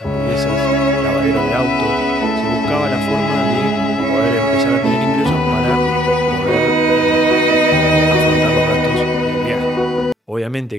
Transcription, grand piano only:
X:1
M:12/8
L:1/16
Q:3/8=48
K:C#m
V:1 name="Grand piano"
C,, C E C G C E C G C E C G,, C E C G C E C G C E C | D,, B, F B, B B, F B, B B, F B, D,, D, F B, B B, F B, B B, F B, |]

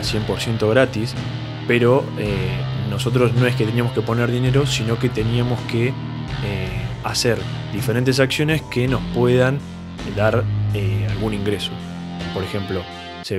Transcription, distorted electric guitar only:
X:1
M:4/4
L:1/8
Q:"Swing" 1/4=54
K:Cm
V:1 name="Distorted electric guitar" clef=bass
C,,2 E,,2 C,,2 C,2 | C,, E,,2 C,, B,, E,, C,, C,, | F,,2 A,,2 F,,2 F,2 |]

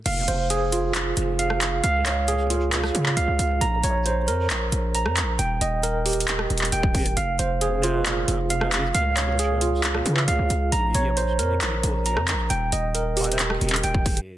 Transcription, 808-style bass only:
X:1
M:4/4
L:1/16
Q:1/4=135
K:Fm
V:1 name="808-style bass" clef=bass
F,,,2 F,,,8 F,,,6 | D,,8- D,,2 D,2 D,, D,, D,,2 | B,,,2 B,,,4 F,,2 B,,,2 B,,,3 F,,3/2 B,,,3/2 | E,,,2 E,,,8 E,,,2 E,,,4 |
F,,,2 F,,,8 F,,,6 | D,,8- D,,2 D,2 D,, D,, D,,2 | B,,,2 B,,,4 F,,2 B,,,2 B,,,3 F,,3/2 B,,,3/2 | E,,,2 E,,,8 E,,,2 E,,,4 |]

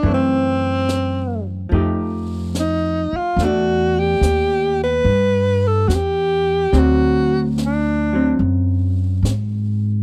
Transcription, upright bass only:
X:1
M:4/4
L:1/8
Q:"Swing" 1/4=72
K:Edor
V:1 name="Upright bass" clef=bass
F,,4 =F,,3 z | E,,2 _E,,2 G,,2 =E,,2 | D,,4 F,,2 ^G,,2 |]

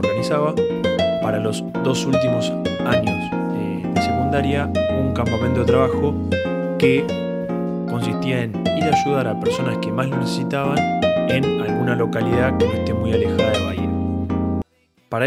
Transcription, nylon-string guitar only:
X:1
M:4/4
L:1/16
Q:"Swing 16ths" 1/4=115
K:Fm
V:1 name="Nylon-string guitar"
c4 B2 c =e6- e z2 | e4 d2 e a6- a f2- | f4 e4 c3 B3 z2 | c4 B2 d8 z2 |
z2 =e f g4 c6 z2 | z2 f2 e2 c A6- A z2 | c4 B2 c e6- e z2 |]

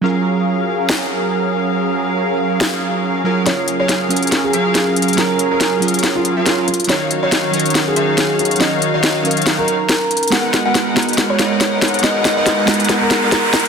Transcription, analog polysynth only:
X:1
M:4/4
L:1/16
Q:"Swing 16ths" 1/4=140
K:F#
V:1 name="Analog polysynth"
[F,CGAe]16- | [F,CGAe]12- [F,CGAe]2 [F,CGAe]2 | [F,CGAe]3 [F,CGAe]6- [F,CGAe] [F,CGAe]6 | [F,CGAe]3 [F,CGAe]8 [F,CGAe]3 z2 |
[D,DFce]3 [D,DFce]6- [D,DFce] [D,DFce]6 | [D,DFce]3 [D,DFce]8 z4 z | [G,DABf]3 [G,DABf]6- [G,DABf] [G,DABf]6 | [G,DABf]3 [G,DABf]8 [G,DABf]4- [G,DABf] |]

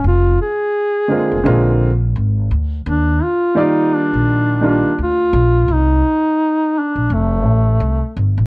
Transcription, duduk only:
X:1
M:4/4
L:1/8
Q:"Swing 16ths" 1/4=85
K:Eblyd
V:1 name="Duduk"
F _A4 z3 | D F E D2 D F2 | E3 D A,3 z |]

